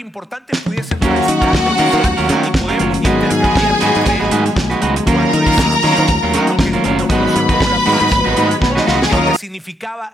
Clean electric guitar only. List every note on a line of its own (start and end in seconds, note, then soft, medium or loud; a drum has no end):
1.02 1.26 F#3 medium
1.02 1.26 C#4 medium
1.02 1.26 F4 medium
1.02 1.27 A#4 medium
1.28 muted clean electric guitar stroke soft
1.41 1.51 F#3 soft
1.41 1.52 C#4 medium
1.41 1.52 F4 medium
1.41 1.53 A#4 medium
1.53 muted clean electric guitar stroke soft
1.67 muted clean electric guitar stroke soft
1.78 1.92 F#3 medium
1.78 1.92 C#4 medium
1.78 1.92 F4 medium
1.78 1.91 A#4 medium
1.92 2.02 F#3 soft
1.92 2.02 C#4 soft
1.92 2.03 F4 soft
1.92 2.03 A#4 medium
2.03 muted clean electric guitar stroke soft
2.17 2.27 F#3 soft
2.17 2.27 C#4 soft
2.17 2.28 F4 medium
2.17 2.29 A#4 medium
2.28 2.49 F#3 medium
2.28 2.43 C#4 medium
2.28 2.43 F4 medium
2.28 2.42 A#4 medium
2.43 muted clean electric guitar stroke soft
2.54 muted clean electric guitar stroke soft
2.68 2.78 F#3 medium
2.68 2.79 C#4 medium
2.68 2.79 F4 medium
2.68 2.80 A#4 medium
2.79 2.97 F#3 medium
2.79 2.93 C#4 soft
2.79 2.92 F4 medium
2.79 2.92 A#4 medium
2.93 muted clean electric guitar stroke soft
3.05 3.28 G#3 medium
3.05 3.29 D#4 medium
3.05 3.29 F#4 medium
3.05 3.29 B4 medium
3.30 muted clean electric guitar stroke soft
3.45 3.55 G#3 medium
3.45 3.55 D#4 medium
3.45 3.55 F#4 medium
3.45 3.56 B4 medium
3.56 muted clean electric guitar stroke soft
3.70 muted clean electric guitar stroke soft
3.81 3.96 G#3 medium
3.81 3.95 D#4 medium
3.81 3.94 F#4 medium
3.81 3.94 B4 medium
3.95 4.05 G#3 soft
3.95 4.06 D#4 medium
3.95 4.06 F#4 medium
3.95 4.06 B4 medium
4.06 muted clean electric guitar stroke soft
4.20 4.29 G#3 soft
4.20 4.30 D#4 soft
4.20 4.30 F#4 soft
4.20 4.31 B4 medium
4.31 4.52 G#3 medium
4.31 4.45 D#4 medium
4.31 4.45 F#4 medium
4.31 4.44 B4 medium
4.45 muted clean electric guitar stroke soft
4.55 muted clean electric guitar stroke soft
4.70 4.80 G#3 soft
4.70 4.80 D#4 soft
4.70 4.81 F#4 medium
4.70 4.81 B4 medium
4.81 5.02 G#3 medium
4.81 4.96 D#4 medium
4.81 4.95 F#4 medium
4.81 4.94 B4 medium
4.96 muted clean electric guitar stroke soft
5.07 5.31 F#3 medium
5.07 5.31 C#4 medium
5.07 5.31 F4 medium
5.07 5.31 A#4 loud
5.32 muted clean electric guitar stroke soft
5.46 5.56 F#3 medium
5.46 5.57 C#4 medium
5.46 5.57 F4 medium
5.46 5.57 A#4 medium
5.57 muted clean electric guitar stroke soft
5.72 muted clean electric guitar stroke soft
5.83 5.98 F#3 medium
5.83 5.98 C#4 medium
5.83 5.97 F4 medium
5.83 5.97 A#4 medium
5.98 6.07 F#3 medium
5.98 6.08 C#4 medium
5.98 6.08 F4 medium
5.98 6.08 A#4 medium
6.08 muted clean electric guitar stroke soft
6.23 6.32 F#3 soft
6.23 6.33 C#4 soft
6.23 6.33 F4 medium
6.23 6.34 A#4 medium
6.34 6.55 F#3 medium
6.34 6.47 C#4 medium
6.34 6.47 F4 medium
6.34 6.46 A#4 medium
6.47 muted clean electric guitar stroke soft
6.59 muted clean electric guitar stroke soft
6.73 6.83 F#3 soft
6.73 6.84 C#4 soft
6.73 6.84 F4 medium
6.73 6.84 A#4 medium
6.84 7.05 F#3 medium
6.84 6.99 C#4 medium
6.84 6.98 F4 medium
6.84 6.98 A#4 medium
6.99 muted clean electric guitar stroke soft
7.09 7.33 G#3 medium
7.09 7.34 D#4 medium
7.09 7.34 F#4 loud
7.09 7.34 B4 medium
7.35 muted clean electric guitar stroke soft
7.50 7.59 G#3 medium
7.50 7.60 D#4 medium
7.50 7.60 F#4 medium
7.50 7.61 B4 medium
7.61 muted clean electric guitar stroke soft
7.75 muted clean electric guitar stroke soft
7.86 8.00 G#3 medium
7.86 7.99 D#4 medium
7.86 7.99 F#4 medium
7.86 7.98 B4 medium
8.00 8.10 G#3 soft
8.00 8.11 D#4 medium
8.00 8.11 F#4 soft
8.00 8.11 B4 medium
8.11 muted clean electric guitar stroke soft
8.25 8.34 G#3 soft
8.25 8.35 D#4 soft
8.25 8.36 F#4 medium
8.25 8.36 B4 medium
8.35 8.57 G#3 medium
8.35 8.50 D#4 medium
8.35 8.49 F#4 medium
8.35 8.48 B4 medium
8.49 muted clean electric guitar stroke soft
8.62 muted clean electric guitar stroke soft
8.75 8.85 G#3 soft
8.75 8.86 D#4 soft
8.75 8.86 F#4 medium
8.75 8.86 B4 medium
8.86 9.08 G#3 medium
8.86 9.00 D#4 medium
8.86 9.00 F#4 medium
8.86 8.99 B4 medium
9.00 muted clean electric guitar stroke soft
9.12 9.36 F#3 medium
9.12 9.36 C#4 medium
9.12 9.36 F4 medium
9.12 9.36 A#4 medium